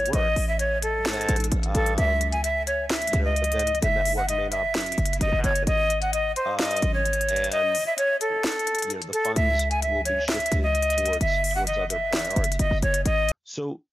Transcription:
Already playing: 808-style bass G#1
0.06 closed hi-hat
0.13 808-style bass A1, flute D#5, closed hi-hat
0.36 808-style bass A1, open hi-hat
0.48 flute E5
0.59 flute C#5, closed hi-hat
0.82 flute A4, closed hi-hat
1.06 snare, closed hi-hat
1.13 closed hi-hat
1.21 closed hi-hat
1.29 808-style bass A1, closed hi-hat
1.36 closed hi-hat
1.40 closed hi-hat
1.44 closed hi-hat
1.52 808-style bass A1, closed hi-hat
1.63 closed hi-hat
1.75 808-style bass A1, flute A4, closed hi-hat
1.86 closed hi-hat
1.98 808-style bass C#2, flute E5, closed hi-hat
2.21 closed hi-hat
2.32 flute G#5, closed hi-hat
2.44 flute E5, closed hi-hat
2.67 flute C#5, closed hi-hat
2.90 flute E5, snare, closed hi-hat
2.96 closed hi-hat
3.02 closed hi-hat
3.07 closed hi-hat
3.13 808-style bass C#2, closed hi-hat
3.25 flute D#5
3.36 closed hi-hat
3.44 closed hi-hat
3.52 closed hi-hat
3.59 closed hi-hat
3.67 closed hi-hat
3.75 closed hi-hat
3.82 808-style bass F#1, flute E5, closed hi-hat
4.05 open hi-hat
4.17 flute F#5
4.28 flute D#5, closed hi-hat
4.52 flute E5, closed hi-hat
4.75 snare, closed hi-hat
4.80 closed hi-hat
4.86 closed hi-hat
4.92 closed hi-hat
4.98 808-style bass F#1, closed hi-hat
5.06 closed hi-hat
5.13 closed hi-hat
5.21 808-style bass F#1, flute D#5, closed hi-hat
5.32 808-style bass F#1
5.44 808-style bass F#1, flute C#5, closed hi-hat
5.55 closed hi-hat
5.67 808-style bass G#1, flute D#5, closed hi-hat
5.90 closed hi-hat
6.02 flute F#5, closed hi-hat
6.13 flute D#5, closed hi-hat
6.36 flute C5, closed hi-hat
6.59 flute D#5, snare, closed hi-hat
6.65 closed hi-hat
6.71 closed hi-hat
6.77 closed hi-hat
6.82 808-style bass G#1, closed hi-hat
6.94 flute C#5
7.05 closed hi-hat
7.13 closed hi-hat
7.21 closed hi-hat
7.29 closed hi-hat
7.36 closed hi-hat
7.44 closed hi-hat
7.52 flute D#5, closed hi-hat
7.75 open hi-hat
7.86 flute E5
7.98 flute C#5, closed hi-hat
8.21 flute A4, closed hi-hat
8.44 snare, closed hi-hat
8.52 closed hi-hat
8.59 closed hi-hat
8.67 closed hi-hat
8.75 closed hi-hat
8.79 closed hi-hat
8.82 closed hi-hat
8.90 closed hi-hat
9.02 closed hi-hat
9.13 flute A4, closed hi-hat
9.25 closed hi-hat
9.36 808-style bass C#2, flute E5, closed hi-hat
9.59 closed hi-hat
9.71 flute G#5, closed hi-hat
9.82 flute E5, closed hi-hat
10.05 flute C#5, closed hi-hat
10.29 flute E5, snare, closed hi-hat
10.34 closed hi-hat
10.40 closed hi-hat
10.46 closed hi-hat
10.52 808-style bass C#2, closed hi-hat
10.63 flute D#5
10.75 closed hi-hat
10.82 closed hi-hat
10.90 closed hi-hat
10.98 closed hi-hat
11.06 closed hi-hat
11.13 closed hi-hat
11.21 808-style bass F#1, flute E5, closed hi-hat
11.44 open hi-hat
11.56 flute F#5
11.67 flute D#5, closed hi-hat
11.90 flute E5, closed hi-hat
12.13 snare, closed hi-hat
12.19 closed hi-hat
12.25 closed hi-hat
12.31 closed hi-hat
12.36 808-style bass F#1, closed hi-hat
12.44 closed hi-hat
12.52 closed hi-hat
12.59 808-style bass F#1, flute D#5, closed hi-hat
12.71 808-style bass F#1
12.82 808-style bass F#1, flute C#5, closed hi-hat
12.94 closed hi-hat
13.05 808-style bass G#1, flute D#5, closed hi-hat
13.29 closed hi-hat

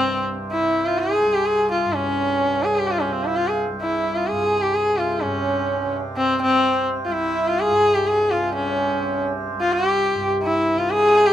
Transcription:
Already playing: tanpura C2 G2, sarangi C4, harmonium C4
0.00 tanpura C3
0.51 sarangi E4
0.60 tanpura C3, harmonium E4
0.86 sarangi F4
0.99 sarangi G#4
1.11 harmonium G#4
1.23 tanpura C2
1.34 sarangi G4
1.45 sarangi G#4
1.58 harmonium G#4
1.71 sarangi F4
1.85 tanpura G2
1.93 sarangi C#4
2.05 harmonium C#4
2.46 tanpura C3
2.64 sarangi G#4
2.75 sarangi G4
2.88 sarangi F4, harmonium G4
3.00 sarangi C#4, harmonium F4
3.08 tanpura C3, sarangi C#4
3.13 sarangi C4
3.25 sarangi E4
3.36 sarangi F4
3.47 harmonium F4, sarangi G#4
3.70 tanpura C2
3.81 sarangi E4
3.95 harmonium E4
4.16 sarangi F4
4.27 tanpura G2, harmonium F4, sarangi G#4
4.41 harmonium G#4
4.62 sarangi G4
4.74 sarangi G#4
4.89 tanpura C3, harmonium G#4
4.98 sarangi F4
5.21 tanpura G2, sarangi C#4
5.35 harmonium C#4
5.84 tanpura C3
6.17 sarangi C4
6.30 harmonium C4
6.42 sarangi C4
6.46 tanpura C3
6.54 harmonium C4
7.05 tanpura C2, sarangi F4
7.12 sarangi E4
7.23 harmonium E4
7.47 sarangi F4
7.59 harmonium F4, sarangi G#4
7.68 tanpura G2, harmonium G#4
7.95 sarangi G4
8.06 harmonium G4, sarangi G#4
8.19 harmonium G#4
8.30 tanpura C3, sarangi F4
8.55 sarangi C#4
8.66 harmonium C#4
8.92 tanpura C3
9.54 tanpura C2
9.60 sarangi F4
9.71 harmonium F4, sarangi G4
9.84 harmonium G4
10.14 tanpura G2
10.43 sarangi E4
10.54 harmonium E4
10.76 tanpura C3, sarangi F4
10.90 sarangi G#4, harmonium B4
11.02 harmonium G#4
11.26 sarangi G4

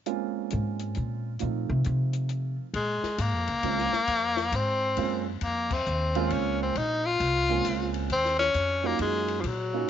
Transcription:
0.06 grand piano G#3 A#3 C4 C#4 F4, closed hi-hat
0.50 upright bass G#2, closed hi-hat
0.79 closed hi-hat
0.95 upright bass A#2, closed hi-hat
1.39 upright bass A#2, grand piano F3 A3 C4 D#4 F4, closed hi-hat
1.69 upright bass C3
1.84 upright bass C3, closed hi-hat
2.13 closed hi-hat
2.29 closed hi-hat
2.74 upright bass A#2, tenor saxophone G#3, kick, ride
3.03 muted upright bass stroke, snare
3.18 upright bass G#2, tenor saxophone A#3, kick, hi-hat pedal, ride
3.33 upright bass F2
3.47 upright bass C#2, ride
3.63 upright bass C#2, grand piano G#3 A#3 C4 C#4 F4, kick, ride
3.78 snare
3.93 muted upright bass stroke, snare
4.07 upright bass F2, kick, ride
4.37 snare
4.52 upright bass G#2, tenor saxophone C4, kick, hi-hat pedal, ride
4.97 upright bass F#2, grand piano G#3 A#3 C4 C#4 F4, kick, ride
5.41 upright bass F2, tenor saxophone A#3, kick, ride
5.71 tenor saxophone C4, kick, crash
5.86 upright bass D#2, hi-hat pedal
6.15 grand piano G#3 A#3 C4 C#4 F4, ride
6.30 upright bass C#2, tenor saxophone C#4, kick, ride
6.63 tenor saxophone C4
6.75 upright bass A#1, tenor saxophone D#4, kick, ride
7.06 tenor saxophone F4
7.20 upright bass C2, kick, ride
7.49 grand piano G#3 A#3 C4 C#4 F4
7.65 upright bass C#2, kick, hi-hat pedal, ride
7.94 ride
8.10 upright bass D#2, tenor saxophone C4, kick, ride
8.25 snare
8.39 tenor saxophone C#4, snare
8.54 upright bass F2, kick, hi-hat pedal, ride
8.83 grand piano F#3 A#3 C#4 D#4 F4, tenor saxophone A#3
8.99 upright bass F#2, tenor saxophone G#3, kick, ride
9.28 ride
9.41 upright bass A#2, tenor saxophone F3, kick, ride
9.47 tenor saxophone F#3
9.73 grand piano F#3 A#3 C#4 D#4 F4

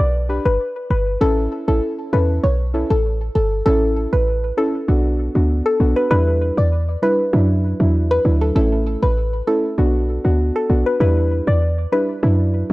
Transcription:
0.00 808-style bass B1, synth pluck D5
0.29 synth stab D4 G4 B4
0.45 808-style bass G1, synth pluck B4
0.90 808-style bass G1, synth pluck B4
1.21 808-style bass A1, synth stab C#4 E4 A4, synth pluck A4
1.68 808-style bass A1, synth stab C#4 E4 A4, synth pluck A4
2.13 808-style bass E2, synth stab C#4 E4 A4, synth pluck B4
2.43 808-style bass B1, synth pluck C#5
2.74 synth stab C#4 E4 A4
2.90 808-style bass A1, synth pluck A4
3.35 808-style bass G1, synth pluck A4
3.66 808-style bass A1, synth stab C#4 E4 A4, synth pluck A4
4.13 808-style bass A1, synth pluck B4
4.57 synth stab C#4 E4 A4, synth pluck A4
4.88 808-style bass B1, synth stab B3 D4 F#4
5.35 808-style bass D2, synth stab B3 D4 F#4
5.66 synth pluck A4
5.80 808-style bass B1, synth stab B3 D4 F#4
5.96 synth pluck B4
6.10 808-style bass E2, synth stab G3 D4 E4, synth pluck B4
6.57 808-style bass E2, synth pluck D5
7.02 synth stab G3 D4 E4, synth pluck B4
7.33 808-style bass F#2, synth stab F#3 D4 E4
7.80 808-style bass E2, synth stab F#3 D4 E4
8.11 synth pluck B4
8.25 808-style bass D2, synth stab F#3 D4 E4
8.41 synth pluck A4
8.55 808-style bass A1, synth stab A3 C#4 E4, synth pluck A4
9.03 808-style bass A1, synth pluck B4
9.47 synth stab A3 C#4 E4, synth pluck A4
9.78 808-style bass B1, synth stab B3 D4 F#4
10.24 808-style bass D2, synth stab B3 D4 F#4
10.56 synth pluck A4
10.69 808-style bass B1, synth stab B3 D4 F#4
10.86 synth pluck B4
11.00 808-style bass E2, synth stab G3 D4 E4, synth pluck B4
11.47 808-style bass E2, synth pluck D5
11.92 synth stab G3 D4 E4, synth pluck B4
12.23 808-style bass F#2, synth stab F#3 D4 E4

